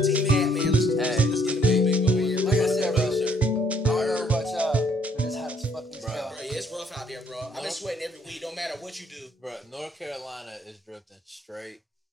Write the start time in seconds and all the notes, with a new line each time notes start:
Already playing: D3 F#4
0.00 G4
0.15 shekere
0.29 D4, shekere
0.59 E4, shekere
0.74 F#4, shekere
0.89 B4
1.04 shekere
1.18 D4, shekere
1.33 F#4
1.48 shekere
1.63 F#3 A4, shekere
1.78 B4
1.93 shekere
2.07 F#4, shekere
2.37 G4, shekere
2.52 A4, shekere
2.67 D5
2.82 B4, shekere
2.96 F#4, shekere
3.11 A4
3.27 shekere
3.41 A3 C#5, shekere
3.56 D5
3.71 shekere
3.85 A4, shekere
4.15 shekere
4.30 C#5, shekere
4.44 F#5
4.59 D5, shekere
4.74 A4, shekere
4.89 C#5
5.04 shekere
5.18 B3 D5, shekere
5.33 E5
5.49 shekere
5.63 B4, shekere
5.93 C#5, shekere
6.07 D5, shekere
6.37 E5, shekere
6.51 B4, shekere
6.67 D5
6.82 shekere
6.96 D3 F#4, shekere
7.11 G4
7.26 shekere
7.41 D4, shekere
7.71 E4, shekere
7.85 F#4, shekere
8.00 B4
8.15 G4, shekere
8.29 D4, shekere
8.44 F#4
8.59 shekere
8.74 F#3 A4, shekere
8.89 B4
9.18 F#4, shekere
9.48 G4, shekere
9.63 A4, shekere
9.78 D5
9.93 B4, shekere
10.07 F#4, shekere
10.22 A4
10.37 shekere